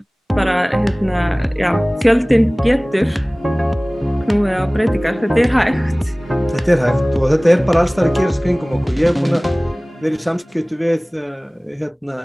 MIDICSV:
0, 0, Header, 1, 5, 480
1, 0, Start_track
1, 0, Key_signature, -4, "minor"
1, 0, Tempo, 571429
1, 252, Time_signature, 4, 2, 24, 8
1, 9981, End_track
2, 0, Start_track
2, 0, Title_t, "Synth stab"
2, 0, Program_c, 0, 62
2, 250, Note_on_c, 0, 60, 85
2, 251, Note_on_c, 0, 63, 78
2, 253, Note_on_c, 0, 68, 73
2, 254, Note_on_c, 0, 72, 86
2, 471, Note_off_c, 0, 60, 0
2, 472, Note_off_c, 0, 63, 0
2, 473, Note_off_c, 0, 68, 0
2, 473, Note_off_c, 0, 72, 0
2, 610, Note_on_c, 0, 60, 82
2, 612, Note_on_c, 0, 63, 79
2, 613, Note_on_c, 0, 68, 78
2, 615, Note_on_c, 0, 72, 99
2, 1125, Note_off_c, 0, 60, 0
2, 1126, Note_off_c, 0, 63, 0
2, 1126, Note_off_c, 0, 68, 0
2, 1127, Note_off_c, 0, 72, 0
2, 1450, Note_on_c, 0, 60, 82
2, 1452, Note_on_c, 0, 63, 77
2, 1453, Note_on_c, 0, 68, 73
2, 1454, Note_on_c, 0, 75, 91
2, 1892, Note_off_c, 0, 60, 0
2, 1892, Note_off_c, 0, 63, 0
2, 1893, Note_off_c, 0, 68, 0
2, 1894, Note_off_c, 0, 75, 0
2, 2170, Note_on_c, 0, 61, 81
2, 2172, Note_on_c, 0, 65, 75
2, 2173, Note_on_c, 0, 68, 75
2, 2175, Note_on_c, 0, 73, 87
2, 2611, Note_off_c, 0, 61, 0
2, 2612, Note_off_c, 0, 65, 0
2, 2613, Note_off_c, 0, 68, 0
2, 2614, Note_off_c, 0, 73, 0
2, 2890, Note_on_c, 0, 61, 85
2, 2891, Note_on_c, 0, 65, 82
2, 2893, Note_on_c, 0, 68, 77
2, 2894, Note_on_c, 0, 73, 95
2, 2965, Note_off_c, 0, 61, 0
2, 2965, Note_off_c, 0, 65, 0
2, 2966, Note_off_c, 0, 68, 0
2, 2967, Note_off_c, 0, 73, 0
2, 3010, Note_on_c, 0, 61, 89
2, 3011, Note_on_c, 0, 65, 81
2, 3013, Note_on_c, 0, 68, 85
2, 3015, Note_on_c, 0, 73, 100
2, 3598, Note_off_c, 0, 61, 0
2, 3599, Note_off_c, 0, 65, 0
2, 3600, Note_off_c, 0, 68, 0
2, 3601, Note_off_c, 0, 73, 0
2, 4090, Note_on_c, 0, 63, 84
2, 4092, Note_on_c, 0, 65, 75
2, 4093, Note_on_c, 0, 68, 73
2, 4095, Note_on_c, 0, 72, 91
2, 4311, Note_off_c, 0, 63, 0
2, 4312, Note_off_c, 0, 65, 0
2, 4313, Note_off_c, 0, 68, 0
2, 4314, Note_off_c, 0, 72, 0
2, 4451, Note_on_c, 0, 63, 83
2, 4452, Note_on_c, 0, 65, 77
2, 4454, Note_on_c, 0, 68, 78
2, 4455, Note_on_c, 0, 72, 90
2, 4965, Note_off_c, 0, 63, 0
2, 4966, Note_off_c, 0, 65, 0
2, 4967, Note_off_c, 0, 68, 0
2, 4967, Note_off_c, 0, 72, 0
2, 5290, Note_on_c, 0, 63, 84
2, 5292, Note_on_c, 0, 65, 77
2, 5294, Note_on_c, 0, 68, 76
2, 5295, Note_on_c, 0, 72, 96
2, 5732, Note_off_c, 0, 63, 0
2, 5732, Note_off_c, 0, 65, 0
2, 5733, Note_off_c, 0, 68, 0
2, 5734, Note_off_c, 0, 72, 0
2, 5770, Note_on_c, 0, 61, 88
2, 5772, Note_on_c, 0, 65, 81
2, 5773, Note_on_c, 0, 68, 81
2, 5774, Note_on_c, 0, 73, 101
2, 6539, Note_off_c, 0, 61, 0
2, 6540, Note_off_c, 0, 65, 0
2, 6541, Note_off_c, 0, 68, 0
2, 6541, Note_off_c, 0, 73, 0
2, 6731, Note_on_c, 0, 61, 86
2, 6732, Note_on_c, 0, 65, 82
2, 6734, Note_on_c, 0, 68, 81
2, 6735, Note_on_c, 0, 75, 95
2, 6805, Note_off_c, 0, 61, 0
2, 6806, Note_off_c, 0, 65, 0
2, 6807, Note_off_c, 0, 68, 0
2, 6807, Note_off_c, 0, 75, 0
2, 6850, Note_on_c, 0, 61, 84
2, 6852, Note_on_c, 0, 65, 82
2, 6853, Note_on_c, 0, 68, 83
2, 6854, Note_on_c, 0, 73, 96
2, 7438, Note_off_c, 0, 61, 0
2, 7439, Note_off_c, 0, 65, 0
2, 7440, Note_off_c, 0, 68, 0
2, 7440, Note_off_c, 0, 73, 0
2, 7932, Note_on_c, 0, 65, 78
2, 7933, Note_on_c, 0, 67, 74
2, 7933, Note_on_c, 0, 68, 74
2, 7933, Note_on_c, 0, 72, 92
2, 8155, Note_off_c, 0, 65, 0
2, 8156, Note_off_c, 0, 67, 0
2, 8156, Note_off_c, 0, 68, 0
2, 8156, Note_off_c, 0, 72, 0
2, 9981, End_track
3, 0, Start_track
3, 0, Title_t, "String machine"
3, 0, Program_c, 1, 50
3, 253, Note_on_c, 1, 48, 85
3, 253, Note_on_c, 1, 51, 76
3, 253, Note_on_c, 1, 56, 75
3, 253, Note_on_c, 1, 63, 89
3, 2153, Note_off_c, 1, 51, 0
3, 2154, Note_off_c, 1, 48, 0
3, 2154, Note_off_c, 1, 63, 0
3, 2174, Note_on_c, 1, 65, 88
3, 2175, Note_on_c, 1, 49, 80
3, 2175, Note_on_c, 1, 53, 75
3, 4074, Note_off_c, 1, 49, 0
3, 4074, Note_off_c, 1, 65, 0
3, 4093, Note_on_c, 1, 48, 85
3, 4093, Note_on_c, 1, 63, 90
3, 5756, Note_off_c, 1, 48, 0
3, 5756, Note_off_c, 1, 63, 0
3, 5773, Note_on_c, 1, 49, 78
3, 5773, Note_on_c, 1, 65, 88
3, 7899, Note_off_c, 1, 56, 0
3, 7900, Note_off_c, 1, 53, 0
3, 7911, Note_off_c, 1, 49, 0
3, 7911, Note_off_c, 1, 65, 0
3, 9981, End_track
4, 0, Start_track
4, 0, Title_t, "FM bass"
4, 0, Program_c, 2, 39
4, 253, Note_on_c, 2, 32, 110
4, 334, Note_off_c, 2, 32, 0
4, 611, Note_on_c, 2, 34, 81
4, 733, Note_on_c, 2, 32, 100
4, 746, Note_off_c, 2, 34, 0
4, 972, Note_on_c, 2, 34, 100
4, 984, Note_off_c, 2, 32, 0
4, 1216, Note_off_c, 2, 34, 0
4, 1452, Note_on_c, 2, 32, 94
4, 1615, Note_off_c, 2, 32, 0
4, 1932, Note_on_c, 2, 38, 89
4, 2095, Note_off_c, 2, 38, 0
4, 2172, Note_on_c, 2, 37, 112
4, 2254, Note_off_c, 2, 37, 0
4, 2532, Note_on_c, 2, 39, 94
4, 2614, Note_off_c, 2, 39, 0
4, 2653, Note_on_c, 2, 37, 98
4, 2816, Note_off_c, 2, 37, 0
4, 2892, Note_on_c, 2, 39, 90
4, 3136, Note_off_c, 2, 39, 0
4, 3373, Note_on_c, 2, 37, 88
4, 3536, Note_off_c, 2, 37, 0
4, 3853, Note_on_c, 2, 37, 90
4, 4016, Note_off_c, 2, 37, 0
4, 4093, Note_on_c, 2, 36, 105
4, 4174, Note_off_c, 2, 36, 0
4, 4453, Note_on_c, 2, 39, 93
4, 4534, Note_off_c, 2, 39, 0
4, 4573, Note_on_c, 2, 36, 94
4, 4736, Note_off_c, 2, 36, 0
4, 4812, Note_on_c, 2, 39, 91
4, 5056, Note_off_c, 2, 39, 0
4, 5292, Note_on_c, 2, 36, 94
4, 5455, Note_off_c, 2, 36, 0
4, 5772, Note_on_c, 2, 37, 99
4, 6016, Note_off_c, 2, 37, 0
4, 6372, Note_on_c, 2, 36, 87
4, 6453, Note_off_c, 2, 36, 0
4, 6493, Note_on_c, 2, 37, 96
4, 6656, Note_off_c, 2, 37, 0
4, 6733, Note_on_c, 2, 36, 96
4, 6895, Note_off_c, 2, 36, 0
4, 6971, Note_on_c, 2, 37, 94
4, 7053, Note_off_c, 2, 37, 0
4, 7093, Note_on_c, 2, 36, 87
4, 7174, Note_off_c, 2, 36, 0
4, 7332, Note_on_c, 2, 37, 85
4, 7413, Note_off_c, 2, 37, 0
4, 7451, Note_on_c, 2, 37, 48
4, 7499, Note_off_c, 2, 37, 0
4, 7573, Note_on_c, 2, 37, 85
4, 7654, Note_off_c, 2, 37, 0
4, 7693, Note_on_c, 2, 49, 98
4, 7856, Note_off_c, 2, 49, 0
4, 7933, Note_on_c, 2, 29, 98
4, 8156, Note_off_c, 2, 29, 0
4, 9981, End_track
5, 0, Start_track
5, 0, Title_t, "Drums"
5, 253, Note_on_c, 9, 36, 107
5, 337, Note_off_c, 9, 36, 0
5, 732, Note_on_c, 9, 26, 100
5, 733, Note_on_c, 9, 36, 96
5, 816, Note_off_c, 9, 26, 0
5, 817, Note_off_c, 9, 36, 0
5, 1211, Note_on_c, 9, 36, 97
5, 1295, Note_off_c, 9, 36, 0
5, 1691, Note_on_c, 9, 36, 106
5, 1692, Note_on_c, 9, 26, 113
5, 1775, Note_off_c, 9, 36, 0
5, 1776, Note_off_c, 9, 26, 0
5, 2172, Note_on_c, 9, 36, 109
5, 2256, Note_off_c, 9, 36, 0
5, 2652, Note_on_c, 9, 26, 101
5, 2653, Note_on_c, 9, 36, 98
5, 2736, Note_off_c, 9, 26, 0
5, 2737, Note_off_c, 9, 36, 0
5, 3132, Note_on_c, 9, 36, 97
5, 3216, Note_off_c, 9, 36, 0
5, 3611, Note_on_c, 9, 36, 107
5, 3613, Note_on_c, 9, 26, 112
5, 3695, Note_off_c, 9, 36, 0
5, 3697, Note_off_c, 9, 26, 0
5, 4093, Note_on_c, 9, 36, 106
5, 4177, Note_off_c, 9, 36, 0
5, 4572, Note_on_c, 9, 26, 101
5, 4574, Note_on_c, 9, 36, 96
5, 4656, Note_off_c, 9, 26, 0
5, 4658, Note_off_c, 9, 36, 0
5, 5052, Note_on_c, 9, 36, 98
5, 5136, Note_off_c, 9, 36, 0
5, 5531, Note_on_c, 9, 36, 105
5, 5532, Note_on_c, 9, 26, 115
5, 5615, Note_off_c, 9, 36, 0
5, 5616, Note_off_c, 9, 26, 0
5, 6012, Note_on_c, 9, 36, 113
5, 6096, Note_off_c, 9, 36, 0
5, 6493, Note_on_c, 9, 26, 107
5, 6493, Note_on_c, 9, 36, 96
5, 6577, Note_off_c, 9, 26, 0
5, 6577, Note_off_c, 9, 36, 0
5, 6971, Note_on_c, 9, 36, 96
5, 7055, Note_off_c, 9, 36, 0
5, 7450, Note_on_c, 9, 36, 102
5, 7452, Note_on_c, 9, 38, 57
5, 7532, Note_off_c, 9, 38, 0
5, 7532, Note_on_c, 9, 38, 55
5, 7534, Note_off_c, 9, 36, 0
5, 7611, Note_off_c, 9, 38, 0
5, 7611, Note_on_c, 9, 38, 74
5, 7691, Note_off_c, 9, 38, 0
5, 7691, Note_on_c, 9, 38, 67
5, 7772, Note_off_c, 9, 38, 0
5, 7772, Note_on_c, 9, 38, 86
5, 7852, Note_off_c, 9, 38, 0
5, 7852, Note_on_c, 9, 38, 82
5, 7932, Note_off_c, 9, 38, 0
5, 7932, Note_on_c, 9, 38, 98
5, 7932, Note_on_c, 9, 43, 97
5, 8016, Note_off_c, 9, 38, 0
5, 8016, Note_off_c, 9, 43, 0
5, 9981, End_track
0, 0, End_of_file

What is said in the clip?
bara, hérna, já, fjöldin getur knúið á breytingar. Þetta er hægt. Þetta er hægt og þetta er bara alls þar að gera skringum okkur. Ég hef búin að vera í samskiptu við, uh, hérna,